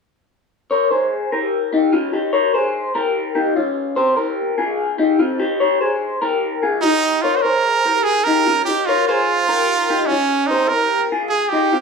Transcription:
0.71 A#4 C#5
0.91 G#4 C5
1.32 G4 A#4
1.73 D#4 G4
1.93 C#4 F4
2.13 D#4 G4
2.33 A#4 C#5
2.54 G#4 C5
2.95 G4 A#4
3.35 D#4 G4
3.56 C#4 F4
3.96 G4 C5
4.17 G4 A#4
4.58 F4 G#4
4.98 D#4 G4
5.19 C4 F4
5.40 D#4 G4
5.60 G4 C#5
5.81 G#4 C5
6.22 G4 A#4
6.63 F4 G#4
6.81 D#4 G4
7.22 F4 A#4 C#5
7.36 C5
7.42 G#4 A#4 C5
7.85 G4 A#4
8.04 G#4
8.24 D#4 G4 A#4
8.47 C#4 F4
8.65 D#4 G4
8.86 F4 A#4 C#5
9.07 F4 G#4 C5
9.49 G4 A#4
9.90 D#4 G4
10.06 C#4
10.10 C#4 F4
10.47 D#4 C5
10.52 G4
10.68 G4 A#4
11.12 F4 G#4
11.29 G#4
11.49 D#4 G4
11.73 C4 F4

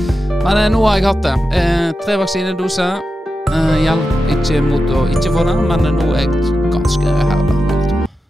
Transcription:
Already playing: F4 A4 C5 D5
0.09 G1 G4, cajon bass
0.30 D5
0.41 cajon slap
0.51 A#4
0.72 G1, cajon bass
0.93 G4, cajon slap
1.04 D2
1.14 cajon slap
1.22 A#4, cajon slap
1.29 cajon slap
1.36 F1, cajon bass
1.56 G1 G4, cajon bass
1.78 G4
1.99 D5
2.20 A#4
2.62 G4
2.94 A#4
3.26 G4
3.47 D1 D3 D4 A4 C5 D5 F5 E6, cajon bass, downlifter
3.68 C5
3.79 E1
3.89 A3 A4, cajon slap
4.10 D1 C4, cajon bass
4.31 D4 F4, cajon slap
4.52 C4, cajon slap
4.58 cajon slap
4.63 A4, cajon slap
4.68 cajon slap
4.73 A3, cajon slap
4.94 D1 F3 F4, cajon bass
5.16 D1 D3 D5 D6, cajon bass
5.37 C5, cajon slap
5.48 cajon slap
5.58 D2 A3 A4, cajon slap
5.69 D1
5.79 A1 C4, cajon bass
6.00 D4 F4, cajon slap
6.21 C4, cajon slap
6.32 A4
6.42 A3, cajon slap
6.64 F3 F4
6.85 G1 D3 G4 G5 A#5 C6, cajon bass
7.06 D5
7.27 G3 A#4, cajon slap
7.48 G1 A#3, cajon bass
7.69 D4 G4, cajon slap
7.90 D2 A#3, cajon slap
7.96 cajon slap
8.01 A#4, cajon slap

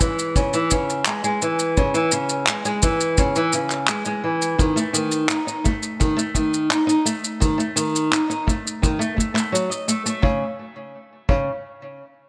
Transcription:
0.00 E3, kick, shaker
0.19 shaker
0.36 C#3, kick, shaker
0.53 E3, shaker
0.71 C#3, kick, shaker
0.90 shaker
1.06 G#3, clap, shaker
1.24 G#3, shaker
1.42 E3, shaker
1.59 shaker
1.77 C#3, kick, shaker
1.94 E3, shaker
2.12 C#3, shaker
2.29 shaker
2.47 G#3, clap, shaker
2.65 G#3, shaker
2.82 E3, kick, shaker
3.00 shaker
3.18 C#3, kick, shaker
3.36 E3, shaker
3.53 C#3, shaker
3.70 clap, shaker
3.88 G#3, clap, shaker
4.05 G#3, shaker
4.24 E3
4.42 shaker
4.58 D#3, kick, shaker
4.76 A3, shaker
4.93 D#3, shaker
5.11 shaker
5.29 D#4, clap, shaker
5.47 D#4, shaker
5.64 A3, kick, shaker
5.83 shaker
6.00 D#3, kick, shaker
6.17 A3, shaker
6.34 D#3, kick, shaker
6.54 shaker
6.70 D#4, clap, shaker
6.87 D#4, shaker
7.05 A3, shaker
7.24 shaker
7.40 D#3, kick, shaker
7.58 A3, shaker
7.76 D#3, shaker
7.96 shaker
8.12 D#4, clap, shaker
8.30 D#4, shaker
8.47 A3, kick, shaker
8.67 shaker
8.82 D#3, kick, shaker
8.99 A3, shaker
9.17 A3, kick, shaker
9.34 A3, clap, shaker
9.52 F#3, shaker
9.70 D#5, shaker
9.88 A3, shaker
10.06 A3, shaker
10.22 C#3, kick
11.29 C#3, kick

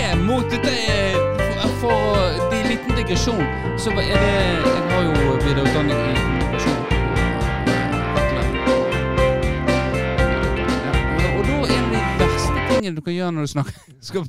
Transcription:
Already playing: C2 E4 G4
0.13 G1 D4 A4, kick, closed hi-hat
0.36 A#4, closed hi-hat
0.51 E4 G4
0.63 D4 G4, snare, closed hi-hat
0.87 G1 F4 A4 D5, kick, closed hi-hat
1.13 G1 D4 A4 C5, closed hi-hat
1.38 A1 E4 G4 D5, kick, closed hi-hat
1.64 G1, snare, closed hi-hat
1.89 G1 E4 G4 C5, open hi-hat
2.14 A#1 F4 A4, kick, closed hi-hat
2.38 C5, closed hi-hat
2.51 E4 G4
2.64 D4 G4, snare, closed hi-hat
2.89 A#1 F4 A4 A#4, kick, closed hi-hat
3.14 A#1 F4 A4, kick, snare
3.27 snare
3.39 C2 E4 G4 A4, high tom
3.52 high tom
3.63 A#1 A#4, mid tom
3.78 mid tom
3.90 A#1 E4 G4, floor tom
4.03 floor tom
4.13 A#1 A#2 D3 F3 A#3 D4 G4 A#4 D5, kick, crash
4.40 F3 A#3 D4 G4, kick, closed hi-hat
4.52 F4 A4
4.63 A#2 D3 F3 A#3 D4 G4 C5, snare, closed hi-hat
4.89 A#1 F3 A#3 D4 G4 A#4, closed hi-hat
5.14 A#1 F3 A#3 D4 G4 A#4, kick, closed hi-hat
5.40 C2 F3 A#3 D4 G4, kick, closed hi-hat
5.65 A#1 A#2 D3 F3 A#3 D4 G4, snare, closed hi-hat
5.89 A#1 F3 A#3 D4 F4 G4 A4 D5, closed hi-hat
6.15 A#1 A#2 D3 F3 A#3 D4 G4 A#4, kick, closed hi-hat
6.40 F3 A#3 D4 G4, kick, closed hi-hat
6.53 F4 A4
6.66 A#2 D3 F3 A#3 D4 G4, snare, closed hi-hat
6.90 A#1 F3 A#3 D4 G4 A#4, kick, closed hi-hat
7.16 A#1 F3 A#3 D4 G4 A#4, kick, closed hi-hat
7.41 C2 F3 A#3 D4 G4, kick, closed hi-hat
7.66 A#1 A#2 D3 F3 A#3 D4 G4, snare, closed hi-hat
7.92 A#1 F3 A#3 D4 F4 G4 A4, closed hi-hat
8.15 C2 C3 F3 C4 F4 G4 C5 D5, kick, closed hi-hat
8.19 G4
8.42 C4 F4 G4, kick, closed hi-hat
8.55 G4 A#4
8.66 C3 F3 C4 F4 G4 C5, snare, closed hi-hat
8.91 C2 C4 F4 G4 A4 C5, closed hi-hat
9.17 C2 F3 C4 F4 G4 C5, kick, closed hi-hat
9.42 D2 C4 F4 G4, kick, closed hi-hat
9.67 C2 C3 F3 C4 F4 G4 D5, snare, closed hi-hat
9.92 C2 C4 F4 G4 A4 C5, closed hi-hat
10.16 C2 C3 F3 C4 F4 G4 A#4 C5, kick, closed hi-hat
10.43 C4 F4 G4, kick, closed hi-hat
10.56 F4 A4
10.68 C3 F3 C4 F4 G4, snare, closed hi-hat
10.92 C2 C4 F4 G4 A#4, kick, closed hi-hat
11.17 C2 F3 C4 F4 G4 C5, kick, closed hi-hat
11.43 D2 C4 F4 G4, kick, closed hi-hat
11.68 C2 C3 F3 C4 F4 G4 A4, snare, closed hi-hat
11.94 C2 C4 E4 F4 G4, open hi-hat
12.19 F1 F3 A3 D4 F4 A4 C5, kick, closed hi-hat
12.43 D4 A4 C5, kick, closed hi-hat
12.57 E4 G4
12.69 F3 A3 D4 A4 C5, snare, closed hi-hat

